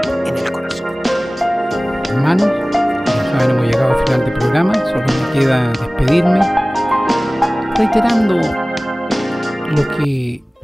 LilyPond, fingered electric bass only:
\new Staff \with { instrumentName = "Fingered electric bass" } { \clef bass \time 6/8 \key aes \major \tempo 4. = 60 f,2~ f,8 aes,,8 | bes,,4. ees,4 des,8 | ees,4. ees,4 g,,8 | aes,,4. c,4 g,,8 |
f,,4. bes,,4 d,8 | }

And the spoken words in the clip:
en el corazón. Hermanos, ya saben, hemos llegado al final del programa, solo me queda despedirme, reiterando lo que